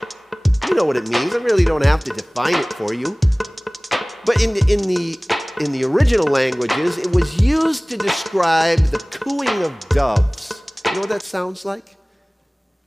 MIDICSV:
0, 0, Header, 1, 2, 480
1, 0, Start_track
1, 0, Tempo, 346821
1, 628, Time_signature, 4, 2, 24, 8
1, 15517, End_track
2, 0, Start_track
2, 0, Title_t, "Drums"
2, 35, Note_on_c, 9, 37, 57
2, 145, Note_on_c, 9, 42, 74
2, 174, Note_off_c, 9, 37, 0
2, 284, Note_off_c, 9, 42, 0
2, 449, Note_on_c, 9, 37, 54
2, 588, Note_off_c, 9, 37, 0
2, 625, Note_on_c, 9, 42, 83
2, 629, Note_on_c, 9, 36, 116
2, 750, Note_on_c, 9, 46, 39
2, 763, Note_off_c, 9, 42, 0
2, 767, Note_off_c, 9, 36, 0
2, 865, Note_on_c, 9, 39, 60
2, 865, Note_on_c, 9, 42, 50
2, 888, Note_off_c, 9, 46, 0
2, 928, Note_off_c, 9, 42, 0
2, 928, Note_on_c, 9, 42, 67
2, 991, Note_on_c, 9, 37, 88
2, 1004, Note_off_c, 9, 39, 0
2, 1066, Note_off_c, 9, 42, 0
2, 1104, Note_on_c, 9, 42, 79
2, 1129, Note_off_c, 9, 37, 0
2, 1243, Note_off_c, 9, 42, 0
2, 1347, Note_on_c, 9, 37, 58
2, 1470, Note_on_c, 9, 46, 68
2, 1485, Note_off_c, 9, 37, 0
2, 1581, Note_on_c, 9, 39, 119
2, 1581, Note_on_c, 9, 42, 86
2, 1608, Note_off_c, 9, 46, 0
2, 1720, Note_off_c, 9, 39, 0
2, 1720, Note_off_c, 9, 42, 0
2, 1824, Note_on_c, 9, 37, 57
2, 1824, Note_on_c, 9, 46, 39
2, 1963, Note_off_c, 9, 37, 0
2, 1963, Note_off_c, 9, 46, 0
2, 2067, Note_on_c, 9, 42, 77
2, 2191, Note_on_c, 9, 46, 67
2, 2195, Note_on_c, 9, 36, 61
2, 2205, Note_off_c, 9, 42, 0
2, 2303, Note_on_c, 9, 37, 84
2, 2303, Note_on_c, 9, 42, 38
2, 2329, Note_off_c, 9, 46, 0
2, 2334, Note_off_c, 9, 36, 0
2, 2442, Note_off_c, 9, 37, 0
2, 2442, Note_off_c, 9, 42, 0
2, 2544, Note_on_c, 9, 42, 86
2, 2549, Note_on_c, 9, 36, 118
2, 2682, Note_off_c, 9, 42, 0
2, 2688, Note_off_c, 9, 36, 0
2, 2784, Note_on_c, 9, 42, 51
2, 2849, Note_off_c, 9, 42, 0
2, 2849, Note_on_c, 9, 42, 68
2, 2911, Note_on_c, 9, 37, 56
2, 2987, Note_off_c, 9, 42, 0
2, 3025, Note_on_c, 9, 42, 82
2, 3050, Note_off_c, 9, 37, 0
2, 3164, Note_off_c, 9, 42, 0
2, 3268, Note_on_c, 9, 42, 74
2, 3394, Note_on_c, 9, 37, 82
2, 3394, Note_on_c, 9, 46, 65
2, 3406, Note_off_c, 9, 42, 0
2, 3507, Note_on_c, 9, 39, 126
2, 3507, Note_on_c, 9, 42, 85
2, 3532, Note_off_c, 9, 37, 0
2, 3532, Note_off_c, 9, 46, 0
2, 3634, Note_on_c, 9, 46, 67
2, 3645, Note_off_c, 9, 39, 0
2, 3645, Note_off_c, 9, 42, 0
2, 3747, Note_on_c, 9, 37, 56
2, 3747, Note_on_c, 9, 42, 70
2, 3773, Note_off_c, 9, 46, 0
2, 3885, Note_off_c, 9, 37, 0
2, 3885, Note_off_c, 9, 42, 0
2, 3988, Note_on_c, 9, 42, 85
2, 4127, Note_off_c, 9, 42, 0
2, 4226, Note_on_c, 9, 37, 55
2, 4226, Note_on_c, 9, 46, 69
2, 4365, Note_off_c, 9, 37, 0
2, 4365, Note_off_c, 9, 46, 0
2, 4463, Note_on_c, 9, 42, 84
2, 4467, Note_on_c, 9, 36, 127
2, 4597, Note_on_c, 9, 46, 37
2, 4602, Note_off_c, 9, 42, 0
2, 4605, Note_off_c, 9, 36, 0
2, 4710, Note_on_c, 9, 37, 81
2, 4710, Note_on_c, 9, 42, 52
2, 4735, Note_off_c, 9, 46, 0
2, 4771, Note_off_c, 9, 42, 0
2, 4771, Note_on_c, 9, 42, 71
2, 4849, Note_off_c, 9, 37, 0
2, 4910, Note_off_c, 9, 42, 0
2, 4951, Note_on_c, 9, 42, 82
2, 5077, Note_on_c, 9, 37, 57
2, 5090, Note_off_c, 9, 42, 0
2, 5187, Note_on_c, 9, 42, 72
2, 5215, Note_off_c, 9, 37, 0
2, 5316, Note_on_c, 9, 46, 65
2, 5325, Note_off_c, 9, 42, 0
2, 5426, Note_on_c, 9, 39, 127
2, 5426, Note_on_c, 9, 42, 87
2, 5455, Note_off_c, 9, 46, 0
2, 5551, Note_on_c, 9, 37, 54
2, 5564, Note_off_c, 9, 39, 0
2, 5564, Note_off_c, 9, 42, 0
2, 5665, Note_on_c, 9, 46, 38
2, 5689, Note_off_c, 9, 37, 0
2, 5803, Note_off_c, 9, 46, 0
2, 5904, Note_on_c, 9, 42, 84
2, 6031, Note_on_c, 9, 36, 70
2, 6033, Note_on_c, 9, 37, 78
2, 6033, Note_on_c, 9, 46, 28
2, 6043, Note_off_c, 9, 42, 0
2, 6068, Note_off_c, 9, 46, 0
2, 6068, Note_on_c, 9, 46, 38
2, 6110, Note_off_c, 9, 46, 0
2, 6110, Note_on_c, 9, 46, 50
2, 6146, Note_on_c, 9, 42, 41
2, 6169, Note_off_c, 9, 36, 0
2, 6171, Note_off_c, 9, 37, 0
2, 6248, Note_off_c, 9, 46, 0
2, 6284, Note_off_c, 9, 42, 0
2, 6383, Note_on_c, 9, 36, 126
2, 6385, Note_on_c, 9, 37, 53
2, 6385, Note_on_c, 9, 42, 86
2, 6522, Note_off_c, 9, 36, 0
2, 6524, Note_off_c, 9, 37, 0
2, 6524, Note_off_c, 9, 42, 0
2, 6627, Note_on_c, 9, 42, 51
2, 6688, Note_off_c, 9, 42, 0
2, 6688, Note_on_c, 9, 42, 64
2, 6826, Note_off_c, 9, 42, 0
2, 6864, Note_on_c, 9, 37, 51
2, 6864, Note_on_c, 9, 42, 83
2, 7003, Note_off_c, 9, 37, 0
2, 7003, Note_off_c, 9, 42, 0
2, 7104, Note_on_c, 9, 42, 73
2, 7230, Note_on_c, 9, 46, 60
2, 7243, Note_off_c, 9, 42, 0
2, 7342, Note_on_c, 9, 37, 80
2, 7342, Note_on_c, 9, 39, 127
2, 7342, Note_on_c, 9, 42, 82
2, 7368, Note_off_c, 9, 46, 0
2, 7470, Note_on_c, 9, 46, 63
2, 7480, Note_off_c, 9, 37, 0
2, 7480, Note_off_c, 9, 39, 0
2, 7480, Note_off_c, 9, 42, 0
2, 7583, Note_on_c, 9, 42, 68
2, 7609, Note_off_c, 9, 46, 0
2, 7711, Note_on_c, 9, 37, 54
2, 7722, Note_off_c, 9, 42, 0
2, 7824, Note_on_c, 9, 42, 81
2, 7849, Note_off_c, 9, 37, 0
2, 7963, Note_off_c, 9, 42, 0
2, 8064, Note_on_c, 9, 46, 63
2, 8202, Note_off_c, 9, 46, 0
2, 8306, Note_on_c, 9, 36, 123
2, 8306, Note_on_c, 9, 42, 35
2, 8370, Note_off_c, 9, 42, 0
2, 8370, Note_on_c, 9, 42, 45
2, 8433, Note_off_c, 9, 42, 0
2, 8433, Note_on_c, 9, 42, 56
2, 8433, Note_on_c, 9, 46, 37
2, 8444, Note_off_c, 9, 36, 0
2, 8488, Note_off_c, 9, 42, 0
2, 8488, Note_on_c, 9, 42, 66
2, 8548, Note_off_c, 9, 42, 0
2, 8548, Note_on_c, 9, 42, 50
2, 8571, Note_off_c, 9, 46, 0
2, 8608, Note_off_c, 9, 42, 0
2, 8608, Note_on_c, 9, 42, 65
2, 8672, Note_on_c, 9, 37, 77
2, 8747, Note_off_c, 9, 42, 0
2, 8787, Note_on_c, 9, 42, 77
2, 8810, Note_off_c, 9, 37, 0
2, 8926, Note_off_c, 9, 42, 0
2, 9024, Note_on_c, 9, 37, 53
2, 9024, Note_on_c, 9, 42, 67
2, 9152, Note_on_c, 9, 46, 63
2, 9162, Note_off_c, 9, 37, 0
2, 9162, Note_off_c, 9, 42, 0
2, 9268, Note_on_c, 9, 39, 127
2, 9268, Note_on_c, 9, 42, 79
2, 9290, Note_off_c, 9, 46, 0
2, 9406, Note_off_c, 9, 39, 0
2, 9406, Note_off_c, 9, 42, 0
2, 9509, Note_on_c, 9, 37, 50
2, 9509, Note_on_c, 9, 46, 36
2, 9551, Note_off_c, 9, 37, 0
2, 9551, Note_on_c, 9, 37, 41
2, 9589, Note_off_c, 9, 37, 0
2, 9589, Note_on_c, 9, 37, 34
2, 9647, Note_off_c, 9, 46, 0
2, 9727, Note_off_c, 9, 37, 0
2, 9744, Note_on_c, 9, 42, 82
2, 9873, Note_on_c, 9, 36, 70
2, 9874, Note_on_c, 9, 46, 61
2, 9883, Note_off_c, 9, 42, 0
2, 9985, Note_on_c, 9, 37, 77
2, 9985, Note_on_c, 9, 42, 35
2, 10011, Note_off_c, 9, 36, 0
2, 10012, Note_off_c, 9, 46, 0
2, 10124, Note_off_c, 9, 37, 0
2, 10124, Note_off_c, 9, 42, 0
2, 10224, Note_on_c, 9, 42, 77
2, 10227, Note_on_c, 9, 36, 122
2, 10363, Note_off_c, 9, 42, 0
2, 10365, Note_off_c, 9, 36, 0
2, 10465, Note_on_c, 9, 42, 46
2, 10529, Note_off_c, 9, 42, 0
2, 10529, Note_on_c, 9, 42, 61
2, 10592, Note_on_c, 9, 37, 53
2, 10667, Note_off_c, 9, 42, 0
2, 10709, Note_on_c, 9, 42, 76
2, 10730, Note_off_c, 9, 37, 0
2, 10847, Note_off_c, 9, 42, 0
2, 10946, Note_on_c, 9, 42, 66
2, 11072, Note_on_c, 9, 37, 77
2, 11072, Note_on_c, 9, 46, 64
2, 11085, Note_off_c, 9, 42, 0
2, 11186, Note_on_c, 9, 39, 124
2, 11186, Note_on_c, 9, 42, 76
2, 11211, Note_off_c, 9, 37, 0
2, 11211, Note_off_c, 9, 46, 0
2, 11315, Note_on_c, 9, 46, 70
2, 11325, Note_off_c, 9, 39, 0
2, 11325, Note_off_c, 9, 42, 0
2, 11430, Note_on_c, 9, 37, 52
2, 11430, Note_on_c, 9, 42, 65
2, 11453, Note_off_c, 9, 46, 0
2, 11568, Note_off_c, 9, 37, 0
2, 11568, Note_off_c, 9, 42, 0
2, 11668, Note_on_c, 9, 42, 78
2, 11806, Note_off_c, 9, 42, 0
2, 11911, Note_on_c, 9, 37, 51
2, 11911, Note_on_c, 9, 46, 67
2, 12049, Note_off_c, 9, 37, 0
2, 12049, Note_off_c, 9, 46, 0
2, 12147, Note_on_c, 9, 36, 112
2, 12151, Note_on_c, 9, 42, 80
2, 12277, Note_on_c, 9, 46, 40
2, 12285, Note_off_c, 9, 36, 0
2, 12289, Note_off_c, 9, 42, 0
2, 12387, Note_on_c, 9, 37, 78
2, 12387, Note_on_c, 9, 42, 47
2, 12415, Note_off_c, 9, 46, 0
2, 12452, Note_off_c, 9, 42, 0
2, 12452, Note_on_c, 9, 42, 63
2, 12525, Note_off_c, 9, 37, 0
2, 12590, Note_off_c, 9, 42, 0
2, 12631, Note_on_c, 9, 42, 75
2, 12755, Note_on_c, 9, 37, 55
2, 12770, Note_off_c, 9, 42, 0
2, 12867, Note_on_c, 9, 42, 67
2, 12893, Note_off_c, 9, 37, 0
2, 12995, Note_on_c, 9, 46, 70
2, 13005, Note_off_c, 9, 42, 0
2, 13105, Note_on_c, 9, 39, 120
2, 13105, Note_on_c, 9, 42, 77
2, 13133, Note_off_c, 9, 46, 0
2, 13244, Note_off_c, 9, 39, 0
2, 13244, Note_off_c, 9, 42, 0
2, 13347, Note_on_c, 9, 46, 39
2, 13485, Note_off_c, 9, 46, 0
2, 13584, Note_on_c, 9, 42, 78
2, 13713, Note_on_c, 9, 36, 63
2, 13713, Note_on_c, 9, 37, 74
2, 13713, Note_on_c, 9, 46, 68
2, 13722, Note_off_c, 9, 42, 0
2, 13827, Note_on_c, 9, 42, 37
2, 13851, Note_off_c, 9, 36, 0
2, 13851, Note_off_c, 9, 37, 0
2, 13851, Note_off_c, 9, 46, 0
2, 13965, Note_off_c, 9, 42, 0
2, 14066, Note_on_c, 9, 37, 57
2, 14066, Note_on_c, 9, 42, 78
2, 14067, Note_on_c, 9, 36, 117
2, 14204, Note_off_c, 9, 37, 0
2, 14204, Note_off_c, 9, 42, 0
2, 14205, Note_off_c, 9, 36, 0
2, 14302, Note_on_c, 9, 42, 48
2, 14364, Note_off_c, 9, 42, 0
2, 14364, Note_on_c, 9, 42, 63
2, 14502, Note_off_c, 9, 42, 0
2, 14541, Note_on_c, 9, 37, 52
2, 14541, Note_on_c, 9, 42, 77
2, 14679, Note_off_c, 9, 37, 0
2, 14679, Note_off_c, 9, 42, 0
2, 14781, Note_on_c, 9, 42, 70
2, 14908, Note_on_c, 9, 46, 72
2, 14919, Note_off_c, 9, 42, 0
2, 15024, Note_on_c, 9, 37, 85
2, 15024, Note_on_c, 9, 39, 115
2, 15024, Note_on_c, 9, 42, 83
2, 15047, Note_off_c, 9, 46, 0
2, 15151, Note_on_c, 9, 46, 70
2, 15163, Note_off_c, 9, 37, 0
2, 15163, Note_off_c, 9, 39, 0
2, 15163, Note_off_c, 9, 42, 0
2, 15264, Note_on_c, 9, 42, 65
2, 15289, Note_off_c, 9, 46, 0
2, 15392, Note_on_c, 9, 37, 56
2, 15402, Note_off_c, 9, 42, 0
2, 15517, Note_off_c, 9, 37, 0
2, 15517, End_track
0, 0, End_of_file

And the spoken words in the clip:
You know what it means. I really don't have to define it for you. But in the, in the, in the original languages, it was used to describe the cooing of doves. You know what that sounds like?